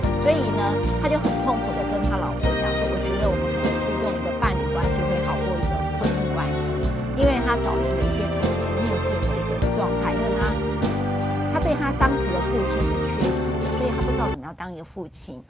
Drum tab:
HH |xxxxxx|xxxxxx|xxxxxx|xxxxxx|
SD |--oo--|---oo-|---o--|---oo-|
BD |o-o--o|o-o--o|o-o--o|o-o--o|

HH |xxxxxx|xxxxxx|
SD |--oo--|---oo-|
BD |o-o--o|o-o--o|